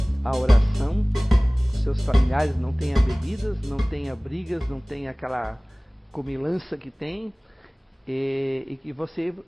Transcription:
0.07 C#2
0.33 closed hi-hat
0.49 G#1, kick, cross-stick
0.74 closed hi-hat
0.90 G#1
1.15 cross-stick, closed hi-hat
1.31 B1, kick, cross-stick
1.57 open hi-hat
1.72 G#1, hi-hat pedal
1.98 closed hi-hat
2.14 D#2, kick, cross-stick
2.39 closed hi-hat
2.55 D#2
2.81 closed hi-hat
2.96 D#2, kick, cross-stick
3.09 cross-stick
3.21 open hi-hat
3.37 G#1, hi-hat pedal
3.63 closed hi-hat
3.79 D#2, kick, cross-stick
4.04 closed hi-hat
4.20 D#2
4.46 closed hi-hat
4.61 G#1, kick, cross-stick
4.87 closed hi-hat
5.03 C#2
5.28 closed hi-hat
5.44 G#1, kick, cross-stick
5.69 closed hi-hat
5.85 G#1
6.11 closed hi-hat
6.26 G#1, kick, cross-stick
6.52 closed hi-hat
6.68 C#2
6.93 closed hi-hat
7.09 G#1, kick, cross-stick
7.35 closed hi-hat
7.50 F#1
7.76 closed hi-hat
7.92 G#1, kick, snare
8.06 mid tom
8.19 floor tom

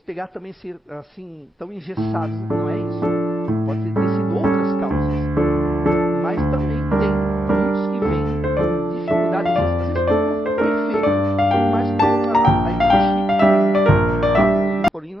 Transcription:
1.97 A2
2.50 F3 D4 A4
3.02 F3 D4 A4
3.48 A2
3.96 G3 C#4 A4
4.44 G3 C#4 A4
4.90 D2
5.37 F3 D4 A4
5.86 F3 D4 A4
6.37 D2
6.91 G3 D4 A#4
7.49 G3 D4 A#4
8.02 D2 A4
8.44 C5
8.57 F3 D4 A4 D5
9.08 F3 D4 A4 E5
9.46 F5
9.56 F2 D5
9.96 C5
10.08 A3 D4 A4 D5
10.46 C5
10.58 A3 D4 A4 A#4
10.94 A4
11.03 G2 D5
11.39 F5
11.51 A#3 D4 G4 G5
11.99 A#3 D4 G4 A5
12.35 A#5
12.45 A#1 G5
12.80 F5
12.90 G3 D4 G4 G5
13.29 F5
13.39 G3 D4 G4 E5
13.75 D5
13.86 A#1 A#4
14.23 D5
14.35 G3 D4 G4 E5
14.84 F5

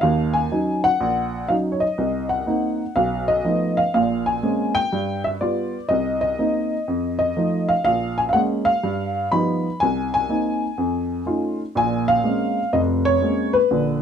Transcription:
0.01 D#2 D#3 F5
0.34 G#5
0.52 F#3 C#4 D#4
0.84 F#5
1.01 A#1
1.48 F#3 C#4 D#4 F5
1.72 C#5
1.80 D#5
1.98 C2
2.29 F#5
2.47 A#3 C4 D#4
2.96 B1 F5
3.28 D#5
3.44 F3 A3 B3 D#4
3.77 F5
3.94 A#1 A#2 F5
4.26 G#5
4.43 G#3 A#3 C4 C#4
4.75 G5
4.93 G2
5.24 E5
5.41 G3 B3 F4 D5
5.89 C2 D#5
6.21 D#5
6.39 A#3 C4 D#4
6.88 F2
7.19 D#5
7.37 F3 A3 D#4
7.69 F5
7.85 A#1 F5
8.18 G#5
8.29 F5 F#5
8.34 G#3 A#3 C#4
8.65 F5
8.83 G2
9.32 F3 G3 B3 D#4 B5
9.80 C2 G#5
10.14 G#5
10.29 A#3 C4 D#4
10.78 F2
11.26 A3 C#4 D#4 F4
11.75 A#1 A#2 G#5
12.08 F5
12.24 G#3 A#3 C4 C#4
12.73 F1 F2 D#5
13.05 C#5
13.22 G#3 A#3 C4 C#4
13.53 B4
13.71 A#1 D3

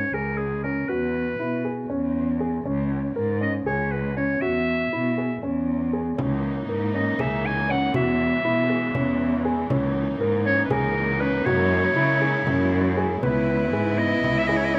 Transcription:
Already playing: C#5
0.13 C#2 G#4 A#4
0.38 G#4
0.63 C#4 A#4
0.88 E2 F#4 B4
1.40 B2 E4
1.65 G#4
1.90 E2 C#4
2.40 G#4
2.66 C#2 C#4
3.16 G#2 A#4
3.41 C#4 D#5
3.66 C#2 G#4 C#5
3.91 B4
4.17 C#4 C#5
4.41 E2 F#4 E5
4.92 B2 E4
5.18 G#4
5.43 E2 C#4
5.93 G#4
6.18 C#2 E3 A#3 C#4 D#4, frame drum
6.69 G#2 A#4
6.94 C#4 D#5
7.19 C#2 G#4 E5, frame drum
7.46 G#5
7.69 C#4 F#5
7.94 E2 C#3 G#3 F#4 E5, frame drum
8.45 B2 E4
8.70 G#4
8.95 E2 C#4, frame drum
9.45 G#4
9.70 C#2 A#3 C#4 D#4, frame drum
10.20 G#2 A#4
10.46 C#4 C#5
10.65 B4
10.70 C#2 G#4 A#4, frame drum
11.20 C#4 B4
11.45 F#2 G#3 E4 F#4 C#5, frame drum
11.71 frame drum
11.96 C#3 E4, frame drum
12.21 G#4
12.46 F#2 C#4, frame drum
12.97 G#4, frame drum
13.22 C#2 C#3 B3 E4 B4, frame drum
13.49 frame drum
13.73 G#2 G#4, frame drum
13.98 B3 D#5
14.23 C#2, frame drum
14.38 E5
14.47 G#4 D#5
14.57 C#5
14.65 D#5
14.74 C#4 C#5, frame drum

